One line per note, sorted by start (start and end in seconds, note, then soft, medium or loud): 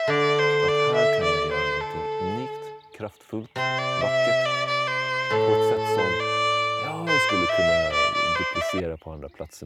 0.00 0.12 E5 medium
0.08 2.68 D3 medium
0.08 0.41 D5 medium
0.39 0.70 C5 medium
0.68 0.94 D5 medium
0.95 1.21 E5 medium
1.23 1.50 D5 medium
1.52 1.82 C5 medium
1.81 2.69 A4 medium
3.56 5.32 C3 medium
3.56 3.80 C5 medium
3.78 4.03 D5 medium
4.02 4.47 E5 medium
4.46 4.67 D5 medium
4.68 4.89 D5 medium
4.87 5.34 C5 medium
5.30 7.89 A2 medium
5.30 5.76 A4 medium
5.78 6.00 A4 medium
5.99 6.21 C5 medium
6.20 6.83 D5 loud
7.08 7.31 C5 loud
7.29 7.51 D5 medium
7.49 7.91 E5 loud
7.92 8.11 D5 loud
8.15 8.37 D5 medium
8.35 8.54 C5 medium
8.55 8.63 D5 medium
8.61 8.71 E5 medium
8.69 8.79 D5 medium